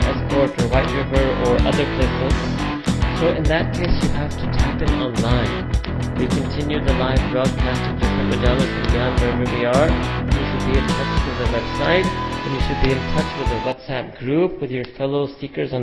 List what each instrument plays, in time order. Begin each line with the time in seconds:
0.00 fingered electric bass E1, overdriven electric guitar E2 B2, tonewheel organ E4 B4 G#5, kick, closed hi-hat
0.14 fingered electric bass E1, overdriven electric guitar E2 B2
0.29 fingered electric bass G1, overdriven electric guitar G2 D3, closed hi-hat
0.45 muted overdriven electric guitar stroke, muted fingered electric bass stroke, snare
0.59 fingered electric bass E1, overdriven electric guitar E2 B2, snare, clap, closed hi-hat, tambourine
0.73 fingered electric bass E1, overdriven electric guitar E2 B2, kick
0.86 fingered electric bass B1, overdriven electric guitar B2 F#3, closed hi-hat
1.00 fingered electric bass E1, overdriven electric guitar E2 B2
1.14 fingered electric bass G1, overdriven electric guitar G2 D3 G3, kick, closed hi-hat
1.45 closed hi-hat
1.57 fingered electric bass D2, overdriven electric guitar D3 A3, kick, snare
1.71 fingered electric bass A1, overdriven electric guitar A2 E3 A3, snare, clap, closed hi-hat, tambourine
2.02 fingered electric bass E1, overdriven electric guitar E2 B2 E3, kick, closed hi-hat
2.29 fingered electric bass E1, overdriven electric guitar E2 B2, tonewheel organ E4 G#4 B4, kick, crash
2.43 fingered electric bass E1, overdriven electric guitar E2 B2
2.58 fingered electric bass G1, overdriven electric guitar G2 D3, closed hi-hat
2.73 muted overdriven electric guitar stroke, muted fingered electric bass stroke
2.87 fingered electric bass E1, overdriven electric guitar E2 B2, snare, clap, closed hi-hat, tambourine
3.01 fingered electric bass E1, overdriven electric guitar E2 B2, kick
3.15 fingered electric bass B1, overdriven electric guitar B2 F#3, closed hi-hat
3.30 fingered electric bass E1, overdriven electric guitar E2 B2
3.45 muted fingered electric bass stroke, muted overdriven electric guitar stroke, kick, closed hi-hat
3.59 fingered electric bass E1, overdriven electric guitar E2 B2
3.74 fingered electric bass E1, overdriven electric guitar E2 B2, closed hi-hat
3.88 fingered electric bass E1, overdriven electric guitar E2 B2
4.01 fingered electric bass E1, overdriven electric guitar E2 B2, snare, clap, closed hi-hat, tambourine
4.15 fingered electric bass E1, overdriven electric guitar E2 B2
4.31 closed hi-hat
4.43 fingered electric bass E1, overdriven electric guitar E2 B2
4.57 fingered electric bass E1, overdriven electric guitar E2 B2, tonewheel organ E4 G#4 B4, kick, closed hi-hat
4.72 fingered electric bass E1, overdriven electric guitar E2 B2
4.86 fingered electric bass G1, overdriven electric guitar G2 D3, kick, closed hi-hat
5.00 muted overdriven electric guitar stroke, muted fingered electric bass stroke
5.14 fingered electric bass E1, overdriven electric guitar E2 B2, snare, clap, closed hi-hat, tambourine
5.28 fingered electric bass E1, overdriven electric guitar E2 B2, kick
5.42 fingered electric bass B1, overdriven electric guitar B2 F#3, closed hi-hat
5.57 fingered electric bass E1, overdriven electric guitar E2 B2
5.72 muted overdriven electric guitar stroke, muted fingered electric bass stroke, kick, closed hi-hat
5.86 fingered electric bass E1, overdriven electric guitar E2 B2
6.00 fingered electric bass E1, overdriven electric guitar E2 B2, closed hi-hat
6.15 fingered electric bass E1, overdriven electric guitar E2 B2, snare
6.30 fingered electric bass E1, overdriven electric guitar E2 B2, snare, clap, closed hi-hat, tambourine
6.44 fingered electric bass E1, overdriven electric guitar E2 B2
6.60 closed hi-hat
6.73 fingered electric bass E1, overdriven electric guitar E2 B2
6.83 tonewheel organ B3 E4 B4 G#5
6.87 fingered electric bass E1, overdriven electric guitar E2 B2, kick, closed hi-hat
7.02 fingered electric bass E1, overdriven electric guitar E2 B2
7.16 fingered electric bass G1, overdriven electric guitar G2 D3, kick, closed hi-hat
7.31 muted fingered electric bass stroke, muted overdriven electric guitar stroke
7.44 fingered electric bass E1, overdriven electric guitar E2 B2, snare, clap, closed hi-hat, tambourine
7.58 fingered electric bass E1, overdriven electric guitar E2 B2, kick
7.72 fingered electric bass B1, overdriven electric guitar B2 F#3, closed hi-hat
7.87 fingered electric bass E1, overdriven electric guitar E2 B2
8.02 fingered electric bass G1, overdriven electric guitar G2 D3 G3, kick, closed hi-hat
8.32 closed hi-hat
8.45 fingered electric bass D2, overdriven electric guitar D3 A3, kick
8.59 fingered electric bass A1, overdriven electric guitar A2 E3 A3, snare, clap, closed hi-hat, tambourine
8.89 fingered electric bass E1, overdriven electric guitar E2 B2 E3, kick, closed hi-hat
9.17 fingered electric bass E1, overdriven electric guitar E2 B2, tonewheel organ B3 E4 B4 G#5, kick, closed hi-hat
9.31 fingered electric bass E1, overdriven electric guitar E2 B2
9.45 fingered electric bass G1, overdriven electric guitar G2 D3, closed hi-hat
9.61 muted fingered electric bass stroke, muted overdriven electric guitar stroke
9.74 fingered electric bass E1, overdriven electric guitar E2 B2, snare, clap, closed hi-hat, tambourine
9.88 fingered electric bass E1, overdriven electric guitar E2 B2, kick
10.03 fingered electric bass B1, overdriven electric guitar B2 F#3, closed hi-hat
10.18 fingered electric bass E1, overdriven electric guitar E2 B2
10.31 fingered electric bass G1, overdriven electric guitar G2 D3 G3, kick, closed hi-hat
10.60 closed hi-hat
10.74 fingered electric bass D2, overdriven electric guitar D3 A3, kick, snare
10.88 fingered electric bass A1, overdriven electric guitar A2 E3 A3, lead electric guitar B4, snare, clap, closed hi-hat, tambourine
11.16 fingered electric bass E1, overdriven electric guitar E2 B2 E3, lead electric guitar C#5, kick, closed hi-hat
11.43 fingered electric bass E1, overdriven electric guitar E2 B2 E3 G#3 B3 E4, lead electric guitar B4, kick, closed hi-hat
11.73 overdriven electric guitar E2 B2 E3 G#3 B3 E4, closed hi-hat
12.01 overdriven electric guitar E2 B2 E3 G#3 B3 E4, snare, closed hi-hat, tambourine
12.30 overdriven electric guitar E2 B2 E3 G#3 B3 E4, lead electric guitar B4, closed hi-hat
12.58 overdriven electric guitar E2 B2 E3 G#3 B3 E4, fingered electric bass E2, lead electric guitar G#4, kick, closed hi-hat
12.87 overdriven electric guitar E2 B2 E3 G#3 B3 E4, lead electric guitar B4, closed hi-hat
13.13 overdriven electric guitar E2, lead electric guitar B4
13.18 overdriven electric guitar B2 E3 G#3 B3 E4, snare, closed hi-hat, tambourine
13.43 fingered electric bass G#1, overdriven electric guitar E2 B2, lead electric guitar A4, kick, closed hi-hat
13.47 overdriven electric guitar E3 G#3 B3 E4